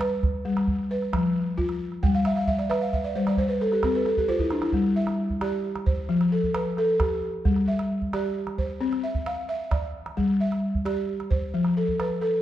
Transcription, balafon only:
Already playing: D5
0.00 B4
0.45 G3
0.91 B4
1.13 F3
1.58 F4
2.03 G3 G5
2.14 F5
2.26 E5
2.36 F5
2.48 E5
2.58 D5
2.70 B4 E5
2.81 F5
2.93 E5
3.04 D5
3.15 G3 C5
3.27 D5
3.38 C5
3.48 B4
3.61 A4
3.72 G4
3.84 C4 A4
3.95 B4
4.06 A4
4.18 G4
4.28 F4 C5
4.39 E4
4.52 D4
4.62 E4
4.74 G3
4.96 E5
5.41 G4 D5
5.86 C5
6.09 F3
6.32 A4
6.55 B4
6.78 A4
7.01 G4
7.45 G3
7.68 E5
8.13 G4 D5
8.58 C5
8.81 C4
9.03 E5
9.26 F5
9.49 E5
9.71 D5
10.17 G3
10.41 E5
10.85 G4 D5
11.30 C5
11.54 F3
11.77 A4
12.00 B4
12.21 A4

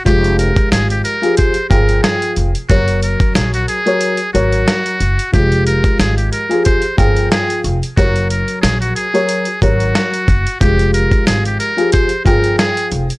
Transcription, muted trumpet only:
0.05 G4
0.39 A#4
0.72 G#4
0.90 G4
1.04 A#4
1.37 C5
1.70 A#4
2.03 G#4
2.69 F#4
3.03 A#4
3.35 G#4
3.54 F#4
3.68 G#4
4.33 F#4
5.33 G4
5.67 A#4
6.00 G#4
6.17 G4
6.32 A#4
6.65 C5
6.98 A#4
7.32 G#4
7.97 F#4
8.31 A#4
8.62 G#4
8.81 F#4
8.96 G#4
9.62 F#4
10.60 G4
10.94 A#4
11.27 G#4
11.46 G4
11.60 A#4
11.93 C5
12.25 A#4
12.59 G#4

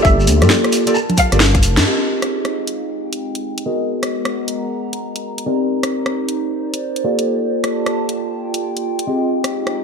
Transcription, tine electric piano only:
Already playing: A#3 F4 G4 A4 D5
0.42 A#3 F4 G4 A4 D5
0.87 A#3 F4 G4 A4 D5
1.32 A#3 F4 G4 A4 D5
1.85 C4 F4 G4 G#4 D#5
3.66 B3 F#4 G#4 A#4 D#5
5.46 C4 D#4 G4 A#4 D5
7.04 A#3 F4 G4 A4 D5
9.07 C4 F4 G4 G#4 D#5

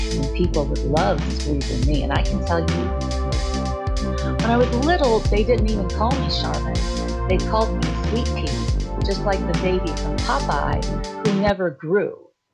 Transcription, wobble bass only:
Already playing: A1
0.33 A1
1.18 C2
1.61 A1
1.83 C2
2.47 E2
2.90 C2
3.97 C2
4.40 C2
5.25 A#1
5.90 D2
6.32 A#1
7.18 A#1
8.04 D2
8.47 A#1
8.68 G1
9.33 A#1
9.76 G1
10.61 F1
11.47 D2

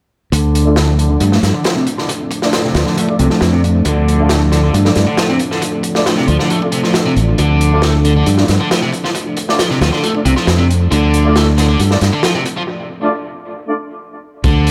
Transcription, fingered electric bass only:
0.32 D2
1.21 G2
1.43 G2
2.75 D2
3.19 C2
3.41 F2
3.86 D2
4.74 G2
4.96 G2
6.28 D2
7.17 A1
7.39 D2
8.27 G2
8.49 G2
9.81 D2
10.25 C2
10.47 F2
10.92 D2
11.79 G2
12.01 G2
14.44 D2

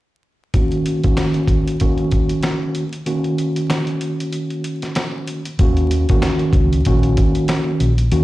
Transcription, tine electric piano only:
0.55 D#3 A#3 C#4 F#4
1.04 D#3 A#3 C#4 F#4
1.81 D#3 A#3 C#4 F#4
3.06 D#3 A#3 C#4 F#4
5.60 D#3 A#3 C#4 F#4
6.10 D#3 A#3 C#4 F#4
6.86 D#3 A#3 C#4 F#4
8.12 D#3 A#3 C#4 F#4

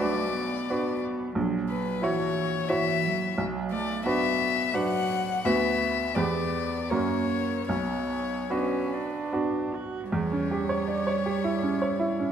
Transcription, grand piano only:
Already playing: B1
0.00 D4 F#4 B4
0.70 D4 F#4 B4
1.35 A#1
2.02 E4 F#4 C#5
2.69 E4 F#4 C#5
3.38 B1
4.06 D4 F#4 B4
4.74 D4 F#4 B4
5.45 D2 B3 F#4 B4
6.16 E2 B3 G4 B4
6.91 F#2 A#3 C#4 F#4
7.69 B1
8.50 B3 D4 F#4
9.33 B3 D4 F#4
10.12 E2
10.32 C#4
10.51 G4
10.69 C#5
10.88 D5
11.07 C#5
11.26 G4
11.44 E4
11.63 C#4
11.82 C#5
12.00 E4
12.19 C#4

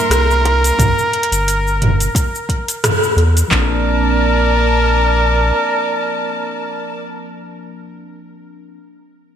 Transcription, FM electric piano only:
Already playing: G3 A#3 D4 E4
3.48 F3 A#3
3.53 C4 D4

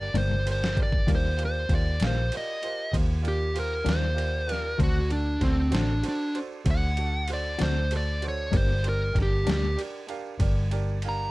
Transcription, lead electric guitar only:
Already playing: D5
0.18 C5
0.52 C5
0.83 D5
1.15 C5
1.45 C5
1.75 D5
2.07 C5
2.37 D#5
3.28 G4
3.60 A#4
3.90 C5
4.53 A#4
4.83 F#4
5.12 D4
5.43 C4
5.74 D4
6.08 D4
6.71 F#5
7.33 D5
7.63 C5
7.97 D5
8.28 C#5
8.57 C5
8.89 A#4
9.22 G4
9.52 G4
11.09 A#5

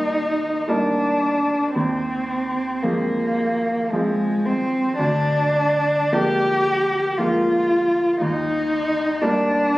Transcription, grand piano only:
Already playing: D#2 G3 A#3 D#4
0.68 G3 A#3 D#4
1.76 D#2
2.84 F3 G#3 C4
3.93 F3 G#3 C4
4.99 D2
6.12 F3 G#3 A#3
7.19 F3 G#3 A#3
8.21 D#2
9.22 G3 A#3

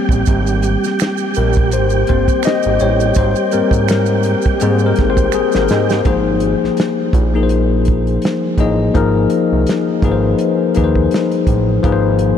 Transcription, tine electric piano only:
Already playing: G3 A#3 C4
1.37 A#4
1.74 C5
2.08 G3 A#3 C4 C5
2.45 D#5
2.81 C#5
3.17 C5
3.53 G3 A#3 C4 A#4
3.90 A#4
4.61 G3 A#3 C4 G#4
4.86 A#4
5.10 C5
5.34 G#4
5.59 A#4
6.04 F3 A#3 D#4 G#4 C5
7.34 F3 A#3 D#4 G#4 A#4
7.43 C5
8.58 F3 A#3 D#4 G#4 D#5
8.94 F3 A#3 D#4 G#4 A#4
10.03 F3 A#3 D#4 G#4 B4
10.12 C5
10.75 F3 A#3 D#4 G#4 B4
10.84 C5
11.83 F3 A#3 D#4 G#4 B4
11.92 C5

